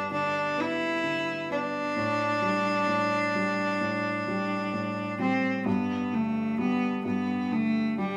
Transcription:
0.00 1.99 G2 medium
0.00 0.11 D3 soft
0.00 0.56 B3 soft
0.11 1.02 D3 soft
0.11 0.61 D4 medium
0.57 1.48 B3 soft
0.57 1.51 E4 medium
1.04 1.94 D3 soft
1.50 1.95 B3 soft
1.50 5.16 D4 medium
1.97 2.86 A2 medium
2.42 3.34 G3 soft
2.88 3.80 A2 soft
3.35 4.26 G3 soft
3.81 4.72 A2 soft
4.28 5.18 G3 soft
4.73 5.63 A2 soft
5.19 5.65 G3 soft
5.19 5.64 C4 medium
5.66 7.04 G2 medium
5.66 6.15 B3 medium
6.13 7.51 D3 soft
6.13 6.59 A3 medium
6.59 7.97 G3 soft
6.59 7.02 B3 medium
7.05 8.16 G2 soft
7.05 7.53 B3 medium
7.52 8.16 D3 soft
7.52 7.98 A3 medium
7.98 8.16 G3 medium
7.98 8.16 G3 soft

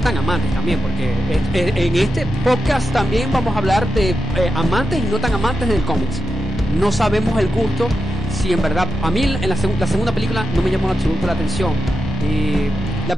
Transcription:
0.00 0.47 C1 loud
0.00 2.34 C2 medium
0.00 2.30 G2 loud
0.00 13.13 C3 medium
0.00 13.13 G3 medium
0.00 13.13 D4 loud
0.00 kick loud
0.00 ride loud
0.05 2.31 C3 loud
0.36 snare soft
0.36 ride medium
0.52 kick medium
0.69 0.91 D#1 medium
0.69 snare loud
0.69 ride loud
1.02 1.24 C1 medium
1.02 ride medium
1.34 1.57 D#1 medium
1.34 kick loud
1.34 ride loud
1.67 1.89 G1 medium
1.67 ride medium
1.99 2.43 G#1 loud
1.99 snare loud
1.99 ride loud
2.31 2.63 C2 medium
2.31 2.63 G2 medium
2.31 2.67 C3 medium
2.31 ride medium
2.63 3.10 C1 medium
2.63 4.97 C2 loud
2.63 4.93 G2 loud
2.63 4.94 C3 loud
2.63 kick loud
2.63 ride loud
2.98 ride medium
3.15 kick medium
3.31 3.53 D#1 loud
3.31 snare loud
3.31 ride loud
3.64 3.87 C1 loud
3.64 ride medium
3.96 4.18 D#1 medium
3.96 kick loud
3.96 ride loud
4.29 4.51 G1 medium
4.29 ride medium
4.62 5.07 G#1 loud
4.62 snare loud
4.62 ride loud
4.94 5.26 C2 medium
4.94 5.26 G2 medium
4.94 5.30 C3 medium
4.94 ride medium
5.26 5.72 C1 loud
5.26 7.60 C2 medium
5.26 7.57 G2 loud
5.26 7.56 C3 loud
5.26 kick loud
5.26 crash loud
5.61 ride medium
5.77 kick medium
5.93 6.16 D#1 loud
5.93 snare loud
5.93 ride loud
6.26 6.48 C1 medium
6.26 ride medium
6.59 6.81 D#1 medium
6.59 kick loud
6.59 ride loud
6.92 7.15 G1 medium
6.92 ride medium
7.26 7.70 G#1 loud
7.26 snare loud
7.26 ride loud
7.57 7.89 C2 medium
7.57 7.90 G2 medium
7.57 7.92 C3 medium
7.57 ride medium
7.90 8.35 C1 loud
7.90 10.25 C2 loud
7.90 10.21 G2 loud
7.90 10.22 C3 loud
7.90 kick loud
7.90 ride loud
8.24 snare soft
8.24 ride medium
8.40 kick medium
8.57 8.80 D#1 loud
8.57 snare loud
8.57 ride loud
8.90 9.13 C1 medium
8.90 ride medium
9.23 9.45 D#1 loud
9.23 kick loud
9.23 ride loud
9.56 9.80 G1 medium
9.56 ride medium
9.89 10.35 G#1 loud
9.89 snare loud
9.89 ride loud
10.21 10.54 G2 medium
10.21 10.58 C3 medium
10.21 ride medium
10.26 10.54 C2 medium
10.55 11.00 C1 loud
10.55 12.89 C2 loud
10.55 12.85 G2 loud
10.55 12.85 C3 loud
10.55 kick loud
10.55 ride loud
10.88 ride medium
11.05 kick medium
11.21 11.44 D#1 loud
11.21 snare loud
11.21 ride loud
11.54 11.77 C1 medium
11.54 ride medium
11.87 12.10 D#1 medium
11.87 kick loud
11.87 ride loud
12.20 12.43 G1 medium
12.20 ride medium
12.53 12.98 G#1 loud
12.53 snare loud
12.53 ride loud
12.86 13.13 C2 medium
12.86 13.13 G2 medium
12.86 13.13 C3 medium
12.86 ride medium

